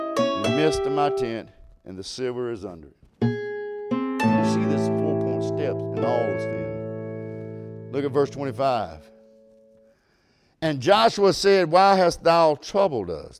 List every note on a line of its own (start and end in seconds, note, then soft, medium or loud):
0.00 0.40 E3 medium
0.00 0.17 C#4 medium
0.00 0.44 E4 medium
0.00 0.43 G4 medium
0.00 0.16 D#5 medium
0.17 0.43 C#4 medium
0.17 0.44 C#5 medium
0.44 1.22 A2 medium
0.44 1.23 G4 medium
0.44 1.29 E5 medium
3.21 4.15 A#2 medium
3.21 4.18 G#4 medium
3.91 4.19 C4 medium
4.20 8.57 A2 medium
4.20 8.50 A5 medium
4.28 8.62 E3 medium
4.33 5.96 C#4 medium
4.38 6.02 E4 medium
4.43 8.77 G4 medium
5.97 9.87 A4 medium
6.02 9.90 C#5 medium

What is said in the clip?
in the midst of my tent, and the silver is under it. You see this four point steps in all the sin. Look at verse 25. And Joshua said, Why hast thou troubled us?